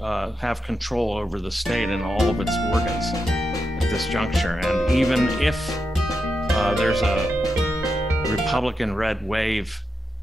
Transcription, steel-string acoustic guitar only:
1.65 2.16 D4 medium
1.65 2.01 A#4 medium
2.01 2.15 A4 medium
2.20 2.27 F4 medium
2.20 2.27 D5 medium
2.47 3.23 A4 medium
2.47 3.23 F5 medium
3.27 3.77 A#4 medium
3.27 3.80 G5 medium
3.81 4.31 A#4 medium
3.81 4.35 G5 medium
4.35 4.42 A4 medium
4.35 4.43 F5 medium
4.62 5.12 D#4 medium
4.62 5.18 C5 medium
5.16 5.92 D#4 medium
5.16 5.95 A#4 medium
5.95 6.45 G4 medium
5.95 6.49 D#5 medium
6.49 6.74 F4 medium
6.49 6.77 D5 medium
6.77 7.53 D#4 medium
6.77 7.54 C5 medium
7.57 8.34 D#4 medium
7.57 8.34 A#4 medium
8.38 8.58 A4 medium
8.38 8.58 F5 medium

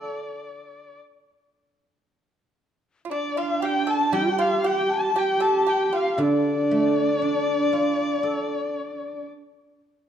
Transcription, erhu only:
0.00 0.98 D5 medium
3.12 3.39 D5 medium
3.38 3.67 F5 medium
3.65 3.92 G5 medium
3.90 4.16 A5 medium
4.14 4.42 G5 medium
4.41 4.68 F5 medium
4.66 4.94 G5 medium
4.93 5.20 A5 medium
5.19 5.44 G5 medium
5.42 5.71 A5 medium
5.69 5.97 G5 medium
5.96 6.23 F5 medium
6.21 9.26 D5 medium

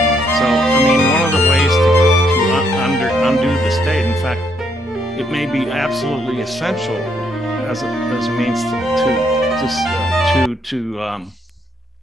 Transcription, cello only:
0.00 0.27 D2 medium
0.28 0.99 D#2 medium
0.97 1.35 G2 medium
1.33 2.37 F2 medium
2.38 3.05 G2 medium
3.09 3.48 D#2 medium
3.46 4.40 F2 medium
4.58 6.72 A#2 soft
6.70 7.75 A2 soft
7.76 8.82 A#2 medium
8.80 9.88 D#2 medium
9.86 10.46 F2 medium

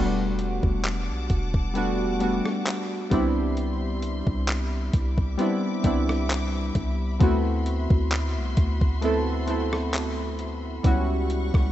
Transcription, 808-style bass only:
0.00 0.61 E1 loud
0.63 1.11 E1 loud
1.09 1.29 B1 medium
1.30 2.41 E1 loud
3.12 4.23 C2 loud
4.27 4.91 C2 loud
4.94 5.37 C2 loud
5.84 6.72 C2 loud
6.75 7.19 C2 loud
7.21 7.88 D2 loud
7.90 8.38 D2 loud
8.37 8.56 C2 loud
8.57 10.80 D2 loud
10.85 11.52 C#2 loud
11.54 11.71 C#2 loud

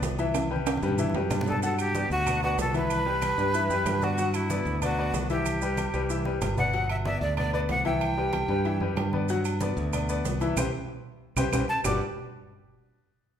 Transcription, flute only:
1.48 1.62 A4 medium
1.64 1.78 A4 medium
1.80 2.09 G4 loud
2.12 2.41 F#4 loud
2.44 2.58 F#4 loud
2.61 2.74 A4 loud
2.77 4.05 B4 loud
4.04 4.37 F#4 medium
4.35 4.82 E4 medium
4.83 5.27 F#4 loud
5.31 6.38 G4 medium
6.59 6.88 F#5 medium
6.90 6.96 E5 medium
7.06 7.21 E5 loud
7.22 7.36 D5 medium
7.38 7.52 D5 loud
7.54 7.60 D5 medium
7.70 7.84 F#5 loud
7.86 9.10 G5 medium
11.69 11.84 A5 medium
11.85 12.00 D6 medium

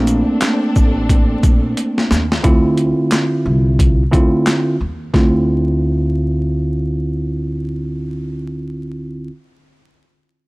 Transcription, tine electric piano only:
0.00 2.25 A3 medium
0.00 2.25 A#3 loud
0.00 2.26 C4 medium
0.00 2.26 D4 medium
2.43 4.02 D3 medium
2.43 4.02 C4 medium
2.43 4.02 E4 medium
2.43 4.03 F4 medium
4.12 4.75 D3 loud
4.12 4.76 C4 medium
4.12 4.76 E4 medium
4.12 4.76 F4 loud
5.13 9.28 D3 medium
5.13 9.29 C4 medium
5.13 9.29 E4 medium
5.13 9.29 F4 medium

